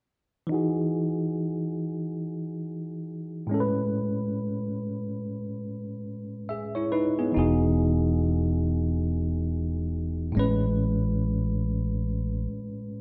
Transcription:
0, 0, Header, 1, 3, 480
1, 0, Start_track
1, 0, Key_signature, 4, "major"
1, 0, Tempo, 500000
1, 12482, End_track
2, 0, Start_track
2, 0, Title_t, "Tine electric piano"
2, 0, Program_c, 0, 4
2, 450, Note_on_c, 0, 52, 54
2, 474, Note_on_c, 0, 63, 48
2, 497, Note_on_c, 0, 66, 50
2, 518, Note_on_c, 0, 68, 61
2, 642, Control_c, 0, 64, 127
2, 3306, Note_off_c, 0, 52, 0
2, 3318, Note_off_c, 0, 63, 0
2, 3330, Note_off_c, 0, 66, 0
2, 3330, Note_on_c, 0, 45, 55
2, 3340, Note_off_c, 0, 68, 0
2, 3354, Note_on_c, 0, 56, 52
2, 3371, Control_c, 0, 64, 0
2, 3372, Note_on_c, 0, 61, 52
2, 3400, Note_on_c, 0, 69, 53
2, 3455, Note_off_c, 0, 69, 0
2, 3459, Note_on_c, 0, 71, 68
2, 3518, Control_c, 0, 64, 127
2, 6207, Note_off_c, 0, 61, 0
2, 6231, Note_on_c, 0, 76, 50
2, 6244, Note_on_c, 0, 68, 38
2, 6250, Note_off_c, 0, 71, 0
2, 6474, Note_off_c, 0, 76, 0
2, 6480, Note_on_c, 0, 73, 50
2, 6481, Note_off_c, 0, 68, 0
2, 6490, Note_on_c, 0, 64, 46
2, 6597, Note_off_c, 0, 45, 0
2, 6609, Note_off_c, 0, 56, 0
2, 6637, Note_off_c, 0, 73, 0
2, 6642, Note_off_c, 0, 64, 0
2, 6642, Note_on_c, 0, 71, 58
2, 6648, Note_on_c, 0, 63, 48
2, 6885, Note_off_c, 0, 71, 0
2, 6888, Note_off_c, 0, 63, 0
2, 6900, Note_on_c, 0, 59, 42
2, 6900, Note_on_c, 0, 68, 45
2, 7027, Note_on_c, 0, 52, 51
2, 7051, Note_on_c, 0, 63, 53
2, 7070, Note_on_c, 0, 66, 50
2, 7071, Control_c, 0, 64, 0
2, 7081, Note_off_c, 0, 68, 0
2, 7092, Note_on_c, 0, 68, 56
2, 7267, Control_c, 0, 64, 127
2, 7291, Note_off_c, 0, 59, 0
2, 9886, Note_off_c, 0, 52, 0
2, 9898, Note_off_c, 0, 63, 0
2, 9907, Note_off_c, 0, 66, 0
2, 9909, Note_on_c, 0, 45, 56
2, 9918, Note_off_c, 0, 68, 0
2, 9936, Note_on_c, 0, 56, 54
2, 9953, Control_c, 0, 64, 0
2, 9956, Note_on_c, 0, 61, 50
2, 9978, Note_on_c, 0, 71, 61
2, 10136, Control_c, 0, 64, 127
2, 12482, Note_off_c, 0, 45, 0
2, 12482, Note_off_c, 0, 56, 0
2, 12482, Note_off_c, 0, 61, 0
2, 12482, Note_off_c, 0, 71, 0
2, 12482, End_track
3, 0, Start_track
3, 0, Title_t, "Fingered electric bass"
3, 0, Program_c, 1, 33
3, 7074, Note_on_c, 1, 28, 64
3, 9909, Note_off_c, 1, 28, 0
3, 9951, Note_on_c, 1, 33, 64
3, 11965, Note_off_c, 1, 33, 0
3, 12482, End_track
0, 0, End_of_file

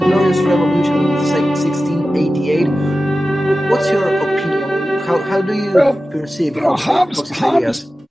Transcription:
0, 0, Header, 1, 3, 480
1, 0, Start_track
1, 0, Key_signature, -2, "minor"
1, 0, Tempo, 923077
1, 243, Tempo, 1001669
1, 723, Tempo, 1145038
1, 1203, Tempo, 1067616
1, 1204, Time_signature, 3, 2, 24, 8
1, 2163, Tempo, 1022147
1, 3726, End_track
2, 0, Start_track
2, 0, Title_t, "Viola"
2, 0, Program_c, 0, 41
2, 0, Note_on_c, 0, 66, 65
2, 239, Note_on_c, 0, 62, 60
2, 246, Note_off_c, 0, 66, 0
2, 964, Note_off_c, 0, 62, 0
2, 1195, Note_on_c, 0, 67, 44
2, 2605, Note_off_c, 0, 67, 0
2, 3726, End_track
3, 0, Start_track
3, 0, Title_t, "Grand piano"
3, 0, Program_c, 1, 0
3, 0, Control_c, 1, 64, 127
3, 0, Note_on_c, 1, 43, 45
3, 0, Note_on_c, 1, 50, 29
3, 1, Note_on_c, 1, 54, 30
3, 4, Note_on_c, 1, 60, 30
3, 454, Note_off_c, 1, 50, 0
3, 455, Note_off_c, 1, 54, 0
3, 456, Note_off_c, 1, 60, 0
3, 472, Note_on_c, 1, 50, 29
3, 474, Note_on_c, 1, 54, 26
3, 476, Note_on_c, 1, 60, 27
3, 948, Note_off_c, 1, 50, 0
3, 949, Note_off_c, 1, 54, 0
3, 949, Note_off_c, 1, 60, 0
3, 961, Note_on_c, 1, 50, 24
3, 964, Note_on_c, 1, 54, 23
3, 964, Note_on_c, 1, 60, 25
3, 1185, Note_off_c, 1, 50, 0
3, 1186, Note_off_c, 1, 54, 0
3, 1186, Note_off_c, 1, 60, 0
3, 1199, Note_on_c, 1, 38, 29
3, 1200, Note_on_c, 1, 31, 27
3, 1213, Control_c, 1, 64, 0
3, 1215, Note_off_c, 1, 43, 0
3, 1318, Control_c, 1, 64, 127
3, 1680, Note_on_c, 1, 67, 26
3, 1690, Note_on_c, 1, 70, 23
3, 1700, Note_on_c, 1, 74, 23
3, 2609, Note_off_c, 1, 38, 0
3, 2611, Note_off_c, 1, 31, 0
3, 3112, Note_off_c, 1, 67, 0
3, 3123, Note_off_c, 1, 70, 0
3, 3132, Note_off_c, 1, 74, 0
3, 3668, Control_c, 1, 64, 0
3, 3726, End_track
0, 0, End_of_file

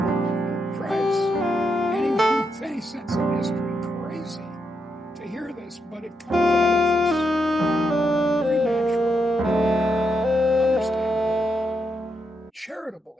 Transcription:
0, 0, Header, 1, 3, 480
1, 0, Start_track
1, 0, Key_signature, -2, "major"
1, 0, Tempo, 782269
1, 20, Time_signature, 4, 2, 24, 8
1, 3863, Key_signature, -3, "major"
1, 7673, End_track
2, 0, Start_track
2, 0, Title_t, "Tenor saxophone"
2, 0, Program_c, 0, 66
2, 552, Note_on_c, 0, 67, 85
2, 869, Note_on_c, 0, 65, 73
2, 878, Note_off_c, 0, 67, 0
2, 1190, Note_on_c, 0, 67, 70
2, 1200, Note_off_c, 0, 65, 0
2, 1321, Note_off_c, 0, 67, 0
2, 1343, Note_on_c, 0, 69, 93
2, 1489, Note_off_c, 0, 69, 0
2, 3887, Note_on_c, 0, 65, 104
2, 4362, Note_on_c, 0, 63, 87
2, 4372, Note_off_c, 0, 65, 0
2, 4852, Note_on_c, 0, 62, 92
2, 4861, Note_off_c, 0, 63, 0
2, 5167, Note_on_c, 0, 60, 80
2, 5176, Note_off_c, 0, 62, 0
2, 5313, Note_on_c, 0, 58, 76
2, 5322, Note_off_c, 0, 60, 0
2, 5791, Note_off_c, 0, 58, 0
2, 5794, Note_on_c, 0, 57, 88
2, 6286, Note_on_c, 0, 60, 87
2, 6295, Note_off_c, 0, 57, 0
2, 6612, Note_on_c, 0, 57, 82
2, 6621, Note_off_c, 0, 60, 0
2, 7560, Note_off_c, 0, 57, 0
2, 7673, End_track
3, 0, Start_track
3, 0, Title_t, "Grand piano"
3, 0, Program_c, 1, 0
3, 0, Control_c, 1, 64, 127
3, 0, Note_on_c, 1, 46, 56
3, 0, Note_on_c, 1, 53, 48
3, 17, Note_on_c, 1, 55, 47
3, 27, Control_c, 1, 64, 0
3, 33, Note_on_c, 1, 60, 43
3, 50, Note_on_c, 1, 62, 65
3, 135, Control_c, 1, 64, 127
3, 807, Note_off_c, 1, 55, 0
3, 816, Note_on_c, 1, 55, 46
3, 821, Note_off_c, 1, 62, 0
3, 822, Note_on_c, 1, 58, 40
3, 830, Note_on_c, 1, 62, 53
3, 1883, Note_off_c, 1, 46, 0
3, 1892, Note_on_c, 1, 46, 53
3, 1904, Note_off_c, 1, 53, 0
3, 1913, Note_on_c, 1, 53, 46
3, 1918, Note_off_c, 1, 55, 0
3, 1927, Note_on_c, 1, 55, 44
3, 1928, Note_off_c, 1, 58, 0
3, 1932, Note_off_c, 1, 62, 0
3, 1936, Note_off_c, 1, 60, 0
3, 1949, Note_on_c, 1, 60, 46
3, 1963, Note_on_c, 1, 62, 56
3, 3844, Note_off_c, 1, 46, 0
3, 3855, Note_off_c, 1, 53, 0
3, 3861, Note_off_c, 1, 60, 0
3, 3862, Note_off_c, 1, 55, 0
3, 3863, Note_on_c, 1, 39, 42
3, 3866, Note_on_c, 1, 51, 42
3, 3870, Note_on_c, 1, 60, 37
3, 3871, Control_c, 1, 64, 0
3, 3872, Note_on_c, 1, 55, 42
3, 3872, Note_on_c, 1, 65, 46
3, 3880, Note_off_c, 1, 62, 0
3, 3966, Control_c, 1, 64, 127
3, 4650, Note_off_c, 1, 51, 0
3, 4659, Note_on_c, 1, 51, 43
3, 4662, Note_on_c, 1, 53, 38
3, 4671, Note_on_c, 1, 58, 40
3, 4678, Note_on_c, 1, 67, 45
3, 5761, Note_on_c, 1, 38, 54
3, 5775, Note_on_c, 1, 50, 47
3, 5785, Note_off_c, 1, 51, 0
3, 5786, Note_off_c, 1, 53, 0
3, 5789, Note_off_c, 1, 39, 0
3, 5791, Note_off_c, 1, 58, 0
3, 5793, Note_off_c, 1, 60, 0
3, 5794, Note_off_c, 1, 55, 0
3, 5794, Note_off_c, 1, 65, 0
3, 5794, Note_off_c, 1, 67, 0
3, 5796, Note_on_c, 1, 54, 43
3, 5797, Control_c, 1, 64, 0
3, 5812, Note_on_c, 1, 60, 44
3, 5827, Note_on_c, 1, 63, 53
3, 5891, Control_c, 1, 64, 127
3, 7673, Note_off_c, 1, 38, 0
3, 7673, Note_off_c, 1, 50, 0
3, 7673, Note_off_c, 1, 54, 0
3, 7673, Note_off_c, 1, 60, 0
3, 7673, Note_off_c, 1, 63, 0
3, 7673, End_track
0, 0, End_of_file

